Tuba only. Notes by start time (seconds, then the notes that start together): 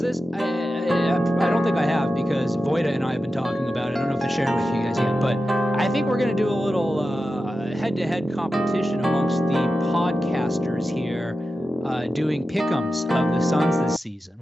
Already playing: F1
0.89 F1
1.65 G1
3.44 F1
4.97 F1
5.73 G1
7.51 F1
8.52 F1
9.03 F1
9.79 G1
11.57 F1
13.10 F1
13.86 G1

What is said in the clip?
this? I, I I I don't think I have because Voida and I have been talking about it. I don't know if I shared it with you guys yet, but I think we're gonna do a little uh, head-to-head competition amongst the podcasters here, uh, doing pickums of the Suns this season,